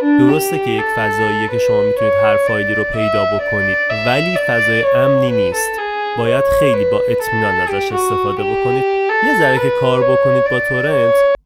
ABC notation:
X:1
M:4/4
L:1/16
Q:1/4=64
K:D
V:1 name="Violin"
D G2 A3 B2 c2 d2 e2 d2 | e2 d2 c2 B A ^G2 c2 B2 A2 | G F2 G3 A2 B2 c2 d2 c2 |]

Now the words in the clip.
درسته که یک فضاییه که شما می‌تونید هر فایلی رو پیدا بکنید ولی فضای امنی نیست. باید خیلی با اطمینان ازش استفاده بکنید. یه ذره که کار بکنید با تورنت